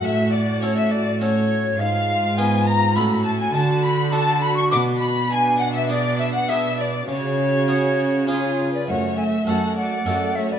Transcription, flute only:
\new Staff \with { instrumentName = "Flute" } { \time 3/4 \key fis \minor \tempo 4 = 102 e''8 d''8 cis''16 e''16 d''8 cis''4 | f''4 aes''8 ais''8 b''8 a''16 gis''16 | a''8 b''8 a''8 b''16 cis'''16 d'''8 b''8 | gis''8 fis''16 e''16 d''8 e''16 fis''16 e''8 d''8 |
cis''2 cis''8. d''16 | fis''8 gis''8 a''8 fis''4 e''16 d''16 | }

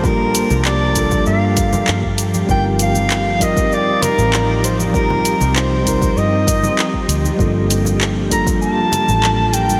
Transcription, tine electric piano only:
\new Staff \with { instrumentName = "Tine electric piano" } { \time 4/4 \key g \minor \tempo 4 = 98 <g bes d' f' g'>4. <g bes d' f' a'>2~ <g bes d' f' a'>8 | <g c' ees' f' bes'>4. <g c' ees' f' bes'>8 r2 | <g c' ees' f' g'>4. <g c' ees' f' bes'>2~ <g c' ees' f' bes'>8 | <g bes d' f' a'>4. <g bes d' f' a'>8 r2 | }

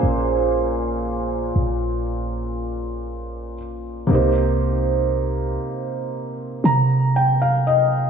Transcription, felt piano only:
\new Staff \with { instrumentName = "Felt piano" } { \time 4/4 \key bes \dorian \tempo 4 = 59 << { r1 | r2 r8 bes''8 g''16 f''16 ees''8 | } \\ { <bes, bes des' aes' c''>2.~ <bes, bes des' aes' c''>8 r8 | <c bes ees' g' c''>1 | } >> }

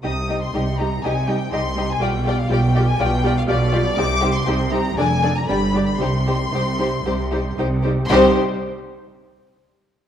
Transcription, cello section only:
\new Staff \with { instrumentName = "Cello section" } { \clef bass \time 4/4 \key c \minor \tempo 4 = 119 c4 c4 c4 c4 | b,4 b,4 b,4 b,4 | c4 c4 f,4 g,4 | c4 c4 c4 c4 |
c8 r2. r8 | }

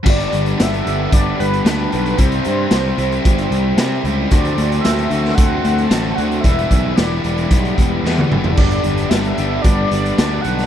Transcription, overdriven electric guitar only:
\new Staff \with { instrumentName = "Overdriven electric guitar" } { \time 4/4 \key g \major \tempo 4 = 113 <g, d g b d'>4 <d g b d'>8 <g b d'>4. <g, d g b d'>8 <g b d'>8 | <c g c' e'>4 <c g c' e'>8 <g c' e'>4. <c g c' e'>8 <g c' e'>8 | <d a c' fis'>4 <d a c' fis'>8 <a c' fis'>4. <d a c' fis'>8 <a c' fis'>8 | <e g b e'>4 <e g b e'>8 <g b e'>4. <e g b e'>8 <g b e'>8 |
<g, d g b d'>4 <d g b d'>8 <g b d'>4. <g, d g b d'>8 <g b d'>8 | }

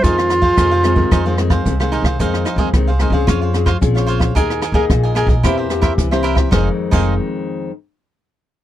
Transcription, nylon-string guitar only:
\new Staff \with { instrumentName = "Nylon-string guitar" } { \clef bass \time 4/4 \key f \minor \tempo 4 = 111 << { <ees aes c'>8. r16 <ees aes c'>8 <ees aes c'>16 <ees aes c'>8 <ees aes c'>16 <ees aes c'>8 <ees aes c'>16 <ees aes c'>8. | <ees aes c'>8 r16 <ees aes c'>16 <ees aes c'>16 r16 <ees aes c'>16 <c' des' aes'>8. <c' des' aes'>16 r16 <c' des' aes'>4 | <bes ees' aes'>8 r16 <bes ees' aes'>8. <bes ees' aes'>16 r16 <bes c' g'>8 <bes c' g'>8. <bes c' g'>8. | <f, ees aes c'>16 r8 <f, ees aes c'>8 r2 r8. | } \\ { f,4 c4 f,4 c4 | f,4 c4 f4 f4 | ees4 bes,4 e4 e4 | r1 | } >> }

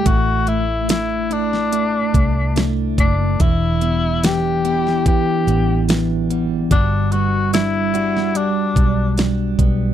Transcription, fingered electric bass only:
\new Staff \with { instrumentName = "Fingered electric bass" } { \clef bass \time 4/4 \key e \minor \tempo 4 = 72 a,,2~ a,,8 c,4 fis,,8 | e,,2~ e,,8 a,,4. | g,,2~ g,,8 b,,4 b,,8 | }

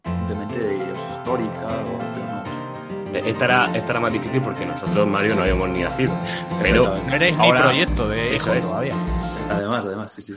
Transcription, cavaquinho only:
\new Staff \with { instrumentName = "Cavaquinho" } { \time 4/4 \key f \major \tempo 4 = 100 <e' a' c'' f''>8 <a' c'' f''>8. <a' c'' f''>16 <e' a' c'' f''>16 <a' c'' f''>16 <e' a' c'' f''>8 <e' a' c'' f''>16 <e' a' c'' f''>16 r16 <a' c'' f''>16 <e' a' c'' f''>16 <a' c'' f''>16 | <ees' bes' c'' ees''>8 <ees' bes' c'' ees''>8. <bes' c'' ees''>16 <ees' bes' c'' ees''>16 <bes' c'' ees''>16 <ees' a' c'' f''>8 <ees' a' c'' f''>16 <ees' a' c'' f''>16 r16 <a' c'' f''>16 <ees' a' c'' f''>16 <a' c'' f''>16 | <e' a' c'' f''>8 <e' a' c'' f''>16 <e' a' c'' f''>16 r16 <a' c'' f''>16 <e' a' c'' f''>16 <a' c'' f''>16 <a' c'' f''>8. <e' a' c'' f''>16 <e' a' c'' f''>16 <a' c'' f''>16 <e' a' c'' f''>16 <a' c'' f''>16 | <ees' bes' c'' ees''>8 <ees' bes' c'' ees''>16 <ees' bes' c'' ees''>16 r16 <bes' c'' ees''>16 <ees' bes' c'' ees''>16 <bes' c'' ees''>16 <ees' a' c'' f''>8. <ees' a' c'' f''>16 <ees' a' c'' f''>16 <a' c'' f''>16 <ees' a' c'' f''>16 <a' c'' f''>16 | }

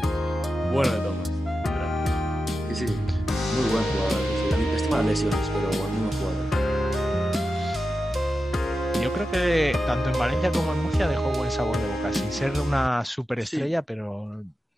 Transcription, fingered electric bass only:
\new Staff \with { instrumentName = "Fingered electric bass" } { \clef bass \time 4/4 \key aes \major \tempo 4 = 74 ees,8. f,8. ees,8 ees,4. g,,8 | aes,,8. c,8. ees,8 aes,,4. c,8 | des,8. f,8. aes,,8 des,4. bes,,8 | c,8. ees,8. ees,8 c,4. des,8 | }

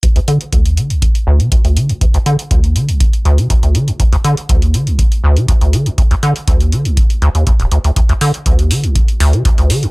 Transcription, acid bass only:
\new Staff \with { instrumentName = "Acid bass" } { \clef bass \time 4/4 \key c \dorian \tempo 4 = 121 d,16 d,16 d16 r16 d,16 ees,16 d16 c,16 d,16 r16 d,16 c16 d,16 d,16 d16 d,16 | d,16 d,16 d16 r16 d,16 ees,16 d16 c,16 d,16 r16 d,16 c16 d,16 d,16 d16 d,16 | d,16 d,16 d16 r16 d,16 ees,16 d16 c,16 d,16 r16 d,16 c16 d,16 d,16 d16 d,16 | d,16 d,16 d16 r16 d,16 ees,16 d16 c,16 d,16 r16 d,16 ees,16 r16 d,,16 d,16 d,16 |
d,16 d,16 d16 r16 d,16 ees,16 d16 c,16 d,16 r16 d,16 c16 d,16 d,16 d16 d,16 | }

